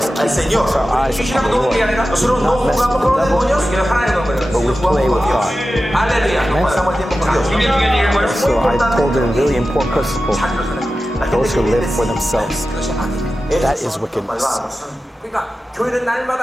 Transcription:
0.00 3.02 C#3 medium
0.00 13.73 F#3 medium
0.00 3.02 A#3 medium
0.00 0.34 D#4 medium
0.00 3.02 F#4 medium
0.00 13.73 D#5 medium
0.00 13.73 D#6 medium
0.00 open hi-hat medium
0.00 low woodblock medium
0.00 shaker medium
0.21 shaker soft
0.36 1.30 D#1 loud
0.36 3.03 C#4 medium
0.36 kick loud
0.36 shaker soft
0.54 high conga medium
0.54 low conga medium
0.54 low woodblock medium
0.70 kick medium
0.70 open hi-hat medium
0.70 shaker medium
0.88 shaker soft
1.04 shaker soft
1.37 1.62 D#1 medium
1.37 kick medium
1.37 open hi-hat medium
1.37 high conga medium
1.37 low woodblock medium
1.37 shaker medium
1.55 low woodblock medium
1.55 shaker soft
1.71 2.98 D#1 medium
1.71 snare medium
1.71 shaker soft
2.05 open hi-hat medium
2.05 shaker medium
2.22 high conga medium
2.22 shaker soft
2.39 shaker soft
2.73 open hi-hat medium
2.73 shaker medium
2.91 shaker soft
3.05 4.00 G#1 medium
3.05 8.41 C3 medium
3.05 3.53 G#3 medium
3.05 8.42 G#3 medium
3.05 3.53 D#4 medium
3.05 13.73 D#4 medium
3.05 13.73 F#4 medium
3.05 3.54 F#4 medium
3.05 3.54 C5 medium
3.05 kick loud
3.05 shaker soft
3.23 high conga medium
3.23 low conga medium
3.40 open hi-hat medium
3.40 shaker medium
3.55 5.71 G#3 medium
3.55 5.72 D#4 medium
3.55 5.73 F#4 medium
3.55 shaker soft
3.60 5.73 C5 medium
3.74 shaker soft
4.07 5.34 G#1 medium
4.07 kick loud
4.07 open hi-hat medium
4.07 high conga medium
4.07 shaker medium
4.25 shaker soft
4.41 snare medium
4.41 shaker soft
4.75 open hi-hat medium
4.75 shaker medium
4.92 high conga medium
4.92 shaker soft
5.09 shaker soft
5.42 open hi-hat medium
5.42 low woodblock medium
5.42 shaker medium
5.60 shaker soft
5.74 6.69 G#1 medium
5.74 6.22 G#3 medium
5.74 6.23 D#4 medium
5.74 6.23 F#4 medium
5.74 6.24 C5 loud
5.74 kick loud
5.74 shaker soft
5.93 high conga medium
5.93 low conga medium
5.93 low woodblock medium
6.09 kick loud
6.09 open hi-hat medium
6.09 shaker medium
6.24 8.07 G#3 medium
6.24 8.08 D#4 medium
6.24 8.09 F#4 medium
6.24 shaker soft
6.29 8.10 C5 medium
6.44 shaker soft
6.77 7.01 G#1 medium
6.77 kick medium
6.77 open hi-hat medium
6.77 high conga medium
6.77 low woodblock medium
6.77 shaker medium
6.95 low woodblock medium
6.95 shaker soft
7.11 7.80 G#1 medium
7.11 snare medium
7.11 shaker soft
7.44 open hi-hat medium
7.44 shaker medium
7.62 high conga medium
7.62 shaker soft
7.78 8.13 C2 loud
7.78 shaker soft
8.11 8.24 G#1 medium
8.11 8.22 G#3 medium
8.11 8.23 D#4 medium
8.11 8.23 F#4 medium
8.11 8.24 D#5 medium
8.11 open hi-hat medium
8.11 shaker medium
8.30 shaker soft
8.44 9.39 D#1 medium
8.44 13.73 C#3 medium
8.44 8.92 A#3 medium
8.44 13.73 A#3 medium
8.44 8.92 D#4 medium
8.44 8.93 F#4 medium
8.44 8.93 C#5 loud
8.44 9.09 A#5 loud
8.44 kick loud
8.44 shaker soft
8.63 high conga medium
8.63 low conga medium
8.79 open hi-hat medium
8.79 shaker medium
8.94 11.10 A#3 medium
8.94 11.11 D#4 medium
8.94 11.12 F#4 medium
8.94 shaker soft
8.99 11.13 C#5 medium
9.13 shaker soft
9.47 10.74 D#1 medium
9.47 9.83 D#6 loud
9.47 kick medium
9.47 open hi-hat medium
9.47 high conga medium
9.47 shaker medium
9.65 shaker soft
9.80 10.82 C#6 loud
9.80 snare medium
9.80 shaker soft
10.14 open hi-hat medium
10.14 shaker medium
10.32 high conga medium
10.32 shaker soft
10.48 shaker soft
10.82 11.13 C6 medium
10.82 open hi-hat medium
10.82 low woodblock medium
10.82 shaker medium
11.00 shaker soft
11.14 12.09 D#1 loud
11.14 11.62 A#3 medium
11.14 11.62 D#4 medium
11.14 11.62 F#4 medium
11.14 11.63 C#5 loud
11.14 13.14 A#5 loud
11.14 kick loud
11.14 shaker soft
11.33 high conga medium
11.33 low conga medium
11.33 low woodblock medium
11.49 kick medium
11.49 open hi-hat medium
11.49 shaker medium
11.64 13.73 A#3 medium
11.64 13.73 D#4 medium
11.64 13.73 F#4 medium
11.64 shaker soft
11.69 13.73 C#5 medium
11.83 shaker soft
12.16 12.40 D#1 medium
12.16 kick medium
12.16 open hi-hat medium
12.16 high conga medium
12.16 low woodblock medium
12.16 shaker medium
12.34 low woodblock medium
12.34 shaker soft
12.50 13.73 D#1 medium
12.50 snare medium
12.50 shaker soft
12.84 open hi-hat medium
12.84 shaker medium
13.01 high conga medium
13.01 shaker soft
13.18 shaker soft
13.51 open hi-hat medium
13.51 shaker medium
13.69 shaker soft

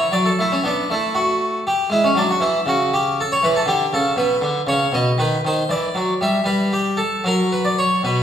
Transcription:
0.00 0.13 C#5 loud
0.12 0.31 F#3 medium
0.12 0.26 D5 loud
0.25 0.39 A4 medium
0.39 0.58 A3 medium
0.39 0.53 E4 loud
0.52 0.65 C#4 medium
0.64 0.83 B3 medium
0.64 0.87 D4 loud
0.90 1.63 A3 medium
0.90 1.16 E4 medium
1.15 1.58 F#4 loud
1.67 1.88 G4 loud
1.90 2.08 G#3 medium
1.90 2.04 E4 loud
2.04 2.16 C#4 medium
2.15 2.33 F#3 medium
2.15 2.29 D4 loud
2.31 2.42 F#4 medium
2.40 2.59 E3 medium
2.40 2.67 E4 loud
2.66 3.21 C#3 medium
2.66 2.93 F#4 loud
2.94 3.18 G4 loud
3.21 3.31 A4 loud
3.32 3.43 C#5 medium
3.43 3.61 E3 medium
3.43 3.56 B4 loud
3.56 3.68 A4 medium
3.66 3.84 D3 medium
3.66 3.93 G4 loud
3.93 4.11 C#3 medium
3.93 4.14 A4 loud
4.16 4.34 B2 medium
4.16 4.60 B4 loud
4.42 4.60 D3 medium
4.67 4.85 C#3 medium
4.67 4.93 C#5 loud
4.92 5.10 B2 medium
4.92 5.18 D#5 loud
5.18 5.36 D#3 medium
5.18 5.40 B4 loud
5.45 5.62 D#3 medium
5.45 5.69 C5 loud
5.69 5.87 E3 medium
5.69 6.19 D5 loud
5.95 6.12 F#3 medium
6.21 6.38 G3 medium
6.21 6.42 E5 loud
6.44 7.00 G3 medium
6.44 6.70 B4 loud
6.73 6.97 G4 loud
6.97 7.22 A4 loud
7.24 7.81 F#3 medium
7.24 7.50 A#4 loud
7.52 7.64 B4 loud
7.65 7.77 D5 medium
7.78 8.00 C#5 medium
8.03 8.22 B2 medium
8.03 8.22 B4 medium

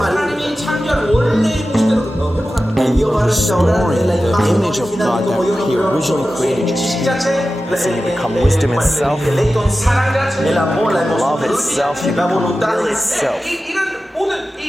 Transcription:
0.00 0.12 E3 soft
0.00 0.12 A3 soft
0.00 0.12 D4 soft
0.00 0.10 G4 soft
0.00 0.11 C5 soft
0.00 0.26 D5 soft
0.00 0.11 E5 soft
0.11 3.34 C5 soft
0.11 3.34 A5 soft
0.11 3.34 E6 medium
0.59 3.34 E3 soft
0.59 3.36 A3 soft
0.65 3.37 D4 soft
0.65 3.39 G4 soft
0.70 3.36 C5 soft
0.93 1.13 C3 soft
1.13 1.33 A#2 medium
1.33 1.53 A2 medium
1.54 1.74 G2 soft
1.72 1.95 A2 medium
1.72 3.36 C4 soft
1.72 3.36 E4 soft
1.72 3.37 A4 soft
1.72 3.37 D5 soft
1.95 2.15 C2 soft
2.15 2.35 E2 medium
2.36 2.52 G2 soft
2.56 2.77 A2 medium
2.77 2.95 C3 medium
2.96 3.16 D3 medium
3.17 3.33 A#2 medium
3.36 3.58 G#2 soft
3.36 4.98 F3 soft
3.36 4.98 A#3 soft
3.36 4.99 D#4 soft
3.36 4.97 G#4 medium
3.36 4.99 G#4 soft
3.36 4.99 C5 soft
3.36 4.97 G#5 medium
3.36 4.97 A#5 medium
3.58 3.77 F2 soft
3.77 3.98 G2 medium
3.98 4.19 F#2 soft
4.19 4.38 F2 medium
4.38 4.56 G#2 medium
4.94 6.58 F#3 soft
4.94 6.59 B3 soft
4.98 6.61 E4 soft
4.98 6.59 A4 medium
4.98 6.62 A4 soft
4.98 9.80 G5 medium
4.98 6.58 B5 medium
4.98 6.59 C#6 medium
5.05 6.64 C#5 soft
5.81 6.44 D#5 soft
6.21 6.77 E5 soft
6.60 9.85 F3 soft
6.60 9.85 A#3 soft
6.60 9.86 D#4 soft
6.60 9.81 G#4 medium
6.60 9.86 G#4 soft
6.60 9.86 C5 soft
6.60 11.44 A#5 medium
6.60 9.81 C6 medium
8.44 8.62 G2 medium
8.63 8.82 A#2 medium
8.84 9.04 D#3 medium
9.04 9.24 D3 medium
9.24 9.43 C3 medium
9.44 9.63 A#2 medium
9.65 9.81 G#2 medium
9.84 10.62 G2 medium
9.84 12.67 G4 medium
9.84 11.47 E5 medium
9.84 11.47 D6 medium
10.38 11.48 E3 soft
10.38 11.49 A3 soft
10.38 11.49 D4 soft
10.38 11.49 G4 soft
10.38 11.49 C5 soft
10.67 11.31 D5 soft
11.08 11.65 E5 soft
11.50 12.67 A5 medium
11.50 12.67 C#6 medium
12.01 12.67 F3 soft
12.01 12.67 A3 soft
12.01 12.67 C#4 soft
12.01 12.67 E4 soft
12.07 12.67 G4 soft

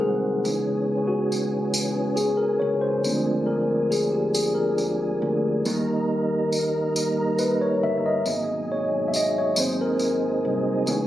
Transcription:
0.00 0.42 C2 medium
0.00 0.47 D#3 medium
0.00 0.41 F#3 soft
0.00 0.46 G#3 medium
0.00 0.42 A#3 soft
0.00 0.42 C4 medium
0.00 0.46 C4 soft
0.00 0.46 F#4 medium
0.00 1.13 G#4 medium
0.00 0.48 A#4 medium
0.00 0.48 C5 medium
0.44 2.58 C#2 medium
0.44 1.71 E3 soft
0.44 3.02 E3 medium
0.44 1.72 B3 soft
0.44 3.02 B3 medium
0.44 3.02 C#4 medium
0.44 1.72 D#4 medium
0.44 3.02 G#4 medium
0.44 tambourine soft
1.08 1.92 F#4 medium
1.32 tambourine soft
1.74 tambourine medium
2.16 2.38 G#4 medium
2.16 tambourine soft
2.37 2.61 A#4 medium
2.60 3.02 C#2 medium
2.60 2.70 C#5 medium
2.81 3.50 C5 medium
3.04 5.18 D2 medium
3.04 5.62 F3 medium
3.04 3.63 G#3 soft
3.04 5.62 A#3 medium
3.04 3.63 C4 soft
3.04 3.13 C#4 soft
3.04 3.64 D4 medium
3.04 5.62 G#4 medium
3.04 tambourine soft
3.13 5.66 D4 medium
3.47 3.88 A#4 medium
3.91 4.12 G#4 medium
3.91 tambourine medium
4.12 4.36 G4 medium
4.34 4.55 G#4 medium
4.34 tambourine medium
4.54 5.39 A#4 medium
4.78 tambourine soft
5.22 5.62 D2 medium
5.64 7.79 D#2 medium
5.64 6.91 G3 soft
5.64 8.23 G3 medium
5.64 6.92 A#3 soft
5.64 8.23 A#3 medium
5.64 6.92 D#4 medium
5.64 8.23 D#4 medium
5.64 5.73 A4 medium
5.64 tambourine soft
5.72 8.26 A#4 medium
6.52 tambourine soft
6.96 tambourine medium
7.39 7.60 B4 medium
7.39 tambourine soft
7.61 7.84 C#5 medium
7.83 8.23 G1 medium
7.83 7.96 E5 loud
7.98 8.05 E5 medium
8.06 8.67 D#5 medium
8.25 9.53 G#1 loud
8.25 8.84 F#3 soft
8.25 9.58 F#3 medium
8.25 8.84 A#3 soft
8.25 8.34 A#3 soft
8.25 8.84 B3 medium
8.25 9.58 D#4 medium
8.25 9.58 G#4 medium
8.25 tambourine soft
8.35 9.61 B2 soft
8.72 9.10 C#5 medium
9.08 9.14 E5 medium
9.14 9.37 D#5 medium
9.14 tambourine medium
9.38 9.59 C#5 medium
9.56 10.40 G#1 medium
9.56 10.15 F#3 medium
9.56 10.89 F#3 medium
9.56 10.15 A#3 soft
9.56 10.16 C4 medium
9.56 10.89 C4 medium
9.56 10.89 D#4 medium
9.56 10.88 G#4 medium
9.56 9.81 C5 medium
9.56 tambourine medium
9.81 10.63 A#4 medium
9.99 tambourine soft
10.45 10.85 C2 medium
10.87 11.06 C#2 loud
10.87 11.06 E3 soft
10.87 11.06 E3 medium
10.87 11.06 B3 soft
10.87 11.06 B3 medium
10.87 11.06 C#4 medium
10.87 11.06 D#4 medium
10.87 11.06 G#4 medium
10.87 tambourine soft

